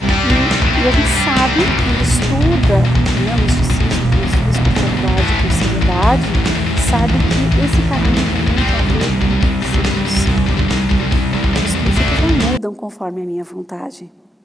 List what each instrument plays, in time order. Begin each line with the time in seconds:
0.09 fingered electric bass G2, distorted electric guitar G3 D4 G4, kick, crash
0.29 fingered electric bass C2, distorted electric guitar C3 G3 C4, kick, crash
0.51 snare, crash
0.62 fingered electric bass A1, distorted electric guitar A2 E3, kick
0.73 fingered electric bass C2, distorted electric guitar C3 G3 C4, crash
0.94 fingered electric bass A2, distorted electric guitar A3 E4, kick, crash
1.05 fingered electric bass C2, distorted electric guitar C3 G3
1.15 fingered electric bass G2, distorted electric guitar G3 D4 G4, crash
1.36 fingered electric bass C2, distorted electric guitar C3 G3 C4, snare, crash
1.57 fingered electric bass A1, distorted electric guitar A2 E3, snare
1.68 fingered electric bass C2, distorted electric guitar C3 G3, floor tom
1.78 fingered electric bass E1, distorted electric guitar E2 B2 E3, kick, open hi-hat
1.89 kick
2.00 fingered electric bass B1, distorted electric guitar E2 B2, kick
2.09 distorted electric guitar E2 B2, kick
2.19 fingered electric bass E1, distorted electric guitar E2 B2, snare, open hi-hat
2.41 distorted electric guitar E2 B2, kick
2.52 distorted electric guitar E2 B2
2.63 fingered electric bass E1, distorted electric guitar E2 B2, kick, open hi-hat
2.85 fingered electric bass E1, distorted electric guitar E2 B2
2.95 distorted electric guitar E2 B2, kick
3.06 fingered electric bass B1, distorted electric guitar E2 B2, snare, open hi-hat
3.17 distorted electric guitar E2 B2
3.27 distorted electric guitar E2 B2
3.38 distorted electric guitar E2 B2, kick
3.48 fingered electric bass E1, distorted electric guitar E2 B2, kick, open hi-hat
3.59 kick
3.70 fingered electric bass B1, distorted electric guitar E2 B2, kick
3.80 distorted electric guitar E2 B2, kick
3.90 fingered electric bass E1, distorted electric guitar E2 B2, snare, open hi-hat
4.12 distorted electric guitar E2 B2, kick
4.23 distorted electric guitar E2 B2
4.33 fingered electric bass E1, distorted electric guitar E2 B2, kick, open hi-hat
4.55 fingered electric bass E1, distorted electric guitar E2 B2
4.65 distorted electric guitar E2 B2, kick
4.75 fingered electric bass G1, distorted electric guitar E2 B2, snare, open hi-hat
4.87 distorted electric guitar E2 B2
4.97 distorted electric guitar E2 B2
5.08 distorted electric guitar E2 B2, kick
5.17 fingered electric bass A1, distorted electric guitar A2 E3 A3, kick, open hi-hat
5.29 kick
5.39 fingered electric bass E1, distorted electric guitar A2 E3, kick
5.50 distorted electric guitar A2 E3, kick
5.60 fingered electric bass A1, distorted electric guitar A2 E3, snare, open hi-hat
5.81 distorted electric guitar A2 E3, kick
5.92 distorted electric guitar A2 E3
6.02 fingered electric bass A1, distorted electric guitar A2 E3, kick, open hi-hat
6.23 fingered electric bass A1, distorted electric guitar A2 E3
6.34 distorted electric guitar A2 E3, kick
6.44 fingered electric bass E2, distorted electric guitar A2 E3, snare, open hi-hat
6.55 distorted electric guitar A2 E3
6.66 distorted electric guitar A2 E3
6.77 distorted electric guitar A2 E3, kick
6.88 fingered electric bass A1, distorted electric guitar A2 E3, kick, open hi-hat
6.99 kick
7.08 fingered electric bass E1, distorted electric guitar A2 E3, kick
7.20 distorted electric guitar A2 E3, kick
7.30 fingered electric bass A1, distorted electric guitar A2 E3, snare, open hi-hat
7.52 distorted electric guitar A2 E3, kick
7.62 distorted electric guitar A2 E3
7.73 fingered electric bass A1, distorted electric guitar A2 E3, kick, open hi-hat
7.93 fingered electric bass A1, distorted electric guitar A2 E3
8.05 distorted electric guitar A2 E3, kick
8.14 fingered electric bass E2, distorted electric guitar A2 E3, snare, open hi-hat
8.26 distorted electric guitar A2 E3
8.36 distorted electric guitar A2 E3
8.46 distorted electric guitar A2 E3, kick
8.57 fingered electric bass C2, distorted electric guitar C3 G3 C4, kick, open hi-hat
8.69 kick
8.79 fingered electric bass G1, distorted electric guitar C3 G3, kick
8.89 distorted electric guitar C3 G3, kick
9.00 fingered electric bass C2, distorted electric guitar C3 G3, snare, open hi-hat
9.21 distorted electric guitar C3 G3, kick
9.31 distorted electric guitar C3 G3
9.41 fingered electric bass C2, distorted electric guitar C3 G3, kick, open hi-hat
9.62 fingered electric bass C2, distorted electric guitar C3 G3
9.73 distorted electric guitar C3 G3, kick
9.84 fingered electric bass G2, distorted electric guitar C3 G3, snare, open hi-hat
9.94 distorted electric guitar C3 G3
10.05 distorted electric guitar C3 G3
10.15 distorted electric guitar C3 G3, kick
10.26 fingered electric bass C2, distorted electric guitar C3 G3, kick, open hi-hat
10.38 kick
10.47 fingered electric bass G1, distorted electric guitar C3 G3, kick
10.57 distorted electric guitar C3 G3, kick
10.68 fingered electric bass C2, distorted electric guitar C3 G3, snare, open hi-hat
10.89 distorted electric guitar C3 G3, kick
11.00 distorted electric guitar C3 G3
11.11 fingered electric bass C2, distorted electric guitar C3 G3, kick, open hi-hat
11.33 fingered electric bass C2, distorted electric guitar C3 G3
11.43 distorted electric guitar C3 G3, kick
11.53 fingered electric bass E2, distorted electric guitar C3 G3, snare, open hi-hat
11.65 distorted electric guitar C3 G3
11.75 distorted electric guitar C3 G3
11.86 distorted electric guitar C3 G3, kick
11.95 fingered electric bass D2, distorted electric guitar D3 A3 D4, kick, open hi-hat
12.08 kick
12.18 fingered electric bass A1, distorted electric guitar D3 A3, kick
12.29 distorted electric guitar D3 A3, kick
12.40 fingered electric bass D2, distorted electric guitar D3 A3, snare, open hi-hat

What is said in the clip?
E, e a gente sabe quem estuda né, o misticismo, quem estuda a espiritualidade com seriedade, sabe que esse caminho tem muito a ver com princípios, né? E os princípios não mudam conforme a minha vontade.